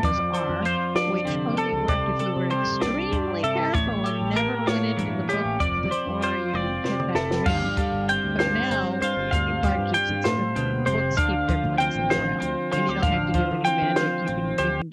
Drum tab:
CC |------------|------------|------------|------------|
HH |x-x-x-x-x-x-|x-x-x-x-x-x-|x-x-x-x-x-x-|x-x-x-------|
SD |------o-----|------o-----|------o-----|--------o-oo|
T1 |------------|------------|------------|------o-----|
T2 |------------|------------|------------|---------o--|
BD |o-----------|o-------o---|o-----------|o-----------|

CC |x-----------|------------|------------|------------|
HH |--x-x-x-x-x-|x-x-x-x-x-x-|x-x-x-x-x-x-|x-x-x-x-x-x-|
SD |------o-----|------o-----|------o-----|------o-----|
T1 |------------|------------|------------|------------|
T2 |------------|------------|------------|------------|
BD |o-o---------|o-o---------|o-o---------|o-o---------|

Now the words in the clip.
was R, which only worked if you were extremely careful and never went into the book before you hit that command. But now Bard keeps its uh, books keep their place in Braille, and you don't have to do any magic. You can you can